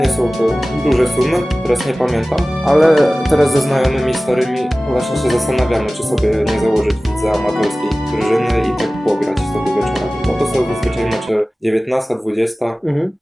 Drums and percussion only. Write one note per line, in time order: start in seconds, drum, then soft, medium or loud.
0.04 kick medium
0.04 closed hi-hat medium
0.04 muted conga soft
0.33 closed hi-hat medium
0.33 muted conga soft
0.48 closed hi-hat soft
0.63 cross-stick loud
0.63 closed hi-hat medium
0.63 high conga medium
0.78 closed hi-hat soft
0.92 kick medium
0.92 closed hi-hat medium
0.92 low conga medium
1.07 closed hi-hat soft
1.21 closed hi-hat medium
1.21 muted conga soft
1.35 closed hi-hat soft
1.50 kick medium
1.50 closed hi-hat medium
1.50 muted conga soft
1.65 closed hi-hat soft
1.79 cross-stick medium
1.79 closed hi-hat medium
1.79 high conga medium
1.93 closed hi-hat soft
1.93 high conga medium
2.08 closed hi-hat medium
2.23 closed hi-hat soft
2.38 kick medium
2.38 closed hi-hat medium
2.38 muted conga soft
2.67 closed hi-hat medium
2.67 muted conga soft
2.82 closed hi-hat soft
2.97 cross-stick loud
2.97 closed hi-hat medium
2.97 high conga medium
3.12 closed hi-hat soft
3.26 kick medium
3.26 closed hi-hat medium
3.41 closed hi-hat soft
3.56 closed hi-hat medium
3.56 muted conga soft
3.56 low conga medium
3.69 closed hi-hat soft
3.84 kick medium
3.84 closed hi-hat medium
3.84 muted conga soft
3.98 closed hi-hat soft
4.13 cross-stick medium
4.13 closed hi-hat medium
4.13 high conga medium
4.29 high conga medium
4.41 closed hi-hat medium
4.56 closed hi-hat medium
4.71 kick medium
4.71 closed hi-hat medium
4.71 muted conga soft
5.00 closed hi-hat medium
5.00 muted conga soft
5.16 closed hi-hat soft
5.30 cross-stick loud
5.30 closed hi-hat medium
5.30 high conga medium
5.58 kick medium
5.58 closed hi-hat medium
5.58 low conga medium
5.74 cross-stick soft
5.74 closed hi-hat soft
5.88 closed hi-hat medium
5.88 muted conga soft
6.18 kick medium
6.18 closed hi-hat medium
6.18 muted conga soft
6.32 closed hi-hat soft
6.47 cross-stick medium
6.47 closed hi-hat medium
6.47 high conga medium
6.62 high conga medium
6.76 closed hi-hat medium
6.90 kick medium
6.90 closed hi-hat soft
7.05 kick medium
7.05 closed hi-hat medium
7.34 closed hi-hat medium
7.34 muted conga soft
7.49 closed hi-hat soft
7.63 cross-stick loud
7.63 closed hi-hat medium
7.63 high conga medium
7.91 kick medium
7.91 closed hi-hat medium
8.07 cross-stick soft
8.07 closed hi-hat soft
8.21 closed hi-hat medium
8.21 muted conga soft
8.21 low conga medium
8.49 kick medium
8.49 closed hi-hat medium
8.49 muted conga soft
8.64 closed hi-hat soft
8.79 cross-stick medium
8.79 closed hi-hat medium
8.79 high conga medium
8.94 high conga medium
9.08 closed hi-hat medium
9.22 closed hi-hat soft
9.37 kick medium
9.37 closed hi-hat medium
9.66 closed hi-hat medium
9.66 muted conga soft
9.81 closed hi-hat soft
9.95 cross-stick loud
9.95 closed hi-hat medium
9.95 high conga medium
10.11 closed hi-hat soft
10.24 kick medium
10.24 closed hi-hat medium
10.24 low conga medium
10.39 closed hi-hat soft
10.53 closed hi-hat medium
10.53 muted conga soft
10.83 kick medium
10.83 closed hi-hat medium
10.83 muted conga soft
10.97 closed hi-hat soft
11.11 cross-stick medium
11.11 closed hi-hat medium
11.11 high conga soft